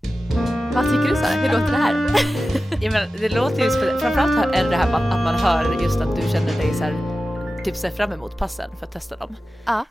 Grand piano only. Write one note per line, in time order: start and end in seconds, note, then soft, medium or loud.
0.29 0.42 C3 soft
0.29 0.43 F3 soft
0.29 0.43 A#3 soft
0.29 0.43 D#4 soft
0.29 0.43 A4 medium
0.70 1.23 D3 medium
0.70 1.23 G3 medium
0.70 1.23 C4 medium
0.70 1.23 F4 medium
0.70 1.24 C5 medium
2.35 2.48 D3 medium
2.35 2.48 G3 soft
2.35 2.48 C4 medium
2.35 2.49 F4 soft
2.35 2.49 A#4 medium
3.31 3.56 D3 medium
3.31 3.56 G3 medium
3.31 3.56 C4 medium
3.31 3.56 F4 medium
3.31 3.56 A#4 medium
4.55 5.18 C3 soft
4.55 5.18 F3 soft
4.55 5.18 A#3 soft
4.55 5.18 D#4 soft
4.55 5.18 G#4 medium
5.63 6.02 D3 medium
5.63 6.02 G3 medium
5.63 6.02 C4 medium
5.63 6.03 F4 medium
5.63 6.03 A#4 medium
6.05 6.57 C3 medium
6.05 6.58 F3 medium
6.05 6.58 A#3 medium
6.05 6.58 D#4 soft
6.05 6.58 G#4 medium
6.59 9.80 A#2 medium
6.59 9.80 F3 medium
6.59 9.80 C4 medium
6.59 9.80 D4 medium
6.59 9.80 A4 medium
7.01 9.80 C5 soft
7.09 9.80 F5 soft
7.17 9.80 A5 soft
7.26 9.80 C6 soft
7.36 9.80 F6 soft
7.47 9.80 A6 soft
7.59 9.80 C7 soft